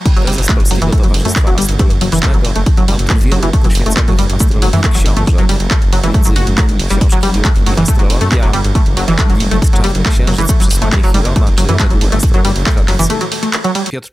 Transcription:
<<
  \new Staff \with { instrumentName = "Synth arpeggio sound" } { \clef bass \time 4/4 \key fis \phrygian \tempo 4 = 138 r16 fis16 g16 r16 a16 r16 fis16 e16 a16 fis16 r16 a16 r16 fis16 g16 r16 | a16 r16 fis16 e16 a16 fis16 r16 a16 r16 fis16 g16 r16 a16 r16 fis16 e16 | a16 fis16 r16 a16 r16 fis16 g16 r16 a16 r16 fis16 e16 a16 fis16 r16 a16 | r16 fis16 g16 r16 a16 r16 fis16 e16 a16 fis16 fis'16 r16 fis16 r8 g16 |
r16 fis16 g16 r16 a16 r16 fis16 e16 a16 fis16 r16 a16 r16 fis16 g16 r16 | a16 r16 fis16 e16 a16 fis16 r16 a16 r16 fis16 g16 r16 a16 r16 fis16 e16 | a16 fis16 r16 a16 r16 fis16 g16 r16 a16 r16 fis16 e16 a16 fis16 r16 a16 | r16 fis16 g16 r16 a16 r16 fis16 e16 a16 fis16 r16 a16 r16 fis16 g16 r16 | }
  \new Staff \with { instrumentName = "Detuned saw bass" } { \clef bass \time 4/4 \key fis \phrygian r16 fis,,16 fis,,16 fis,,16 r16 fis,,16 fis,,16 fis,,16 r16 fis,,16 fis,,16 fis,16 r16 e,,16 g,,16 g,,16 | r16 fis,,16 fis,,16 fis,,16 r16 fis,,16 fis,,16 fis,,16 r16 fis,,16 fis,,16 fis,,16 r16 fis,,16 fis,,16 fis,,16 | r16 fis,,16 fis,,16 fis,,16 r16 fis,,16 fis,,16 fis,,16 r16 fis,,16 fis,,16 fis,16 r16 e,,16 g,,16 g,,16 | r16 fis,,16 fis,,16 fis,,16 r16 fis,,16 fis,,16 fis,,16 r16 fis,,16 fis,,16 fis,,16 r16 g,,16 fis,,16 fis,,16 |
r16 fis,,16 fis,,16 fis,,16 r16 fis,,16 fis,,16 fis,,16 r16 fis,,16 fis,,16 fis,16 r16 e,,16 g,,16 g,,16 | r16 fis,,16 fis,,16 fis,,16 r16 fis,,16 fis,,16 fis,,16 r16 fis,,16 fis,,16 fis,,16 r16 fis,,16 fis,,16 fis,,16 | r16 fis,,16 fis,,16 fis,,16 r16 fis,,16 fis,,16 fis,,16 r16 fis,,16 fis,,16 fis,16 r16 e,,16 g,,16 g,,16 | r16 fis,,16 fis,,16 fis,,16 r16 fis,,16 fis,,16 fis,,16 r2 | }
  \new DrumStaff \with { instrumentName = "Drums" } \drummode { \time 4/4 <cymc hh bd cymr>16 <hh cymr>16 <hho cymr>16 <hh cymr>16 <hc hh bd cymr>16 <hh cymr>16 <hho cymr>16 <hh cymr>16 <hh bd cymr>16 <hh cymr>16 <hho cymr>16 <hh cymr>16 <hc hh bd cymr>16 <hh cymr>16 <hho cymr>16 <hh cymr>16 | <hh bd cymr>16 <hh cymr>16 <hho cymr>16 <hh cymr>16 <hc hh bd>16 <hh cymr>16 <hho cymr>16 <hh cymr>16 <hh bd cymr>16 <hh cymr>16 <hho cymr>16 <hh cymr>16 <hc hh bd cymr>16 <hh cymr>16 <hho cymr>16 <hh cymr>16 | <hh bd cymr>16 <hh cymr>16 <hho cymr>16 <hh cymr>16 <hc hh bd>16 <hh cymr>16 <hho cymr>16 <hh cymr>16 <hh bd cymr>16 <hh cymr>16 <hho cymr>16 <hh cymr>16 <hc hh bd cymr>16 <hh cymr>16 <hho cymr>16 <hh cymr>16 | <hh bd cymr>16 <hh cymr>16 <hho cymr>16 <hh cymr>16 <hc hh bd cymr>16 <hh cymr>16 <hho cymr>16 <hh cymr>16 <hh bd cymr>16 <hh cymr>16 <hho cymr>16 <hh cymr>16 <hc hh bd cymr>16 <hh cymr>16 <hho cymr>16 <hh cymr>16 |
<hh bd cymr>16 <hh cymr>16 <hho cymr>16 <hh cymr>16 <hc hh bd cymr>16 <hh cymr>16 <hho cymr>16 <hh cymr>16 <hh bd cymr>16 <hh cymr>16 <hho cymr>16 <hh cymr>16 <hc hh bd cymr>16 <hh cymr>16 <hho cymr>16 <hh cymr>16 | <hh bd cymr>16 <hh cymr>16 <hho cymr>16 <hh cymr>16 <hc hh bd cymr>16 <hh cymr>16 <hho cymr>16 <hh cymr>16 <hh bd cymr>16 <hh cymr>16 <hho cymr>16 <hh cymr>16 <hc hh bd cymr>16 <hh cymr>16 <hho cymr>16 <hh cymr>16 | <hh bd cymr>16 <hh cymr>16 <hho cymr>16 <hh cymr>16 <hc hh bd cymr>16 <hh cymr>16 <hho cymr>16 <hh cymr>16 <hh bd cymr>16 <hh cymr>16 <hho cymr>16 <hh cymr>16 <hc hh bd cymr>16 <hh cymr>16 <hho cymr>16 <hh cymr>16 | <hh bd cymr>16 <hh cymr>16 <hho cymr>16 <hh cymr>16 <hc hh bd cymr>16 <hh cymr>16 <hc hho cymr>16 <hh cymr>16 <hh cymr>16 <hh cymr>16 <hho cymr>16 <hh cymr>16 <hc hh cymr>16 <hh cymr>16 <hho cymr>16 <hh cymr>16 | }
>>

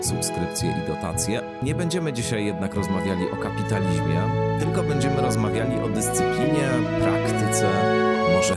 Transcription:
<<
  \new Staff \with { instrumentName = "Violin section" } { \time 6/8 \key a \major \tempo 4. = 44 gis''4. r4. | cis''4. cis''4. | dis''4. fis''4. | }
  \new Staff \with { instrumentName = "Violin section" } { \time 6/8 \key a \major <gis' b'>8 <gis' b'>8 <gis' b'>8 <gis' b'>8 <gis' b'>8 <gis' b' b''>8 | a''4. fis''4 e''8 | fis''8 dis''8 e''8 fis''4 cis'''8 | }
  \new Staff \with { instrumentName = "Cello section" } { \time 6/8 \key a \major e,8 e,8 e,8 e,8 e,8 <e, b'>8 | a'4. fis'4 e'8 | fis'8 dis'8 e'8 fis'4 cis''8 | }
  \new Staff \with { instrumentName = "Viola section" } { \time 6/8 \key a \major << { e'8 e'8 e'8 e'8 e'8 e'8 | a'2. | b'4. cis''4. | } \\ { gis8 gis8 gis8 gis8 gis8 gis8 | cis'8 d'8 cis'2 | b4. a4. | } >> }
  \new Staff \with { instrumentName = "Double bass section" } { \clef bass \time 6/8 \key a \major e,,8 e,,8 e,,8 e,,8 e,,8 e,,8 | a,,2.~ | a,,2. | }
>>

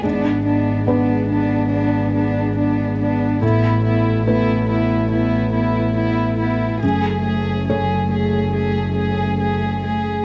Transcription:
<<
  \new Staff \with { instrumentName = "Violin section" } { \time 4/4 \key fis \minor \tempo 4 = 70 d'8 d'8 d'8 d'8 d'8 d'8 d'8 d'8 | e'8 e'8 e'8 e'8 e'8 e'8 e'8 e'8 | gis'8 gis'8 gis'8 gis'8 gis'8 gis'8 gis'8 gis'8 | }
  \new Staff \with { instrumentName = "Analog synth pad" } { \time 4/4 \key fis \minor <b d' gis'>1 | <b e' a'>1 | <a cis' gis'>1 | }
  \new Staff \with { instrumentName = "Felt piano" } { \time 4/4 \key fis \minor gis,4 <b d' b'>2. | a,4 <a e' b'>2. | fis,4 <a gis' cis''>2. | }
  \new Staff \with { instrumentName = "Cello" } { \time 4/4 \key fis \minor b8 b8 b8 b8 b8 b8 b8 b8 | b8 b8 b8 b8 b8 b8 b8 b8 | a8 a8 a8 a8 a8 a8 a8 a8 | }
  \new Staff \with { instrumentName = "Double bass" } { \clef bass \time 4/4 \key fis \minor gis,,1 | a,,1 | fis,,1 | }
>>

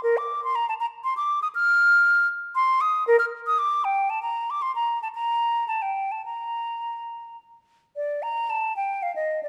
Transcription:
\new Staff \with { instrumentName = "Flute" } { \time 3/4 \key bes \major \tempo 4 = 115 bes'16 d'''8 c'''16 bes''16 a''16 bes''8 c'''16 d'''8 ees'''16 | f'''4. r8 c'''8 ees'''8 | bes'16 f'''8 ees'''16 d'''8 g''8 a''16 bes''8 d'''16 | c'''16 bes''8 a''16 bes''4 a''16 g''8 a''16 |
bes''2 r4 | d''8 bes''8 a''8 g''8 f''16 ees''8 d''16 | }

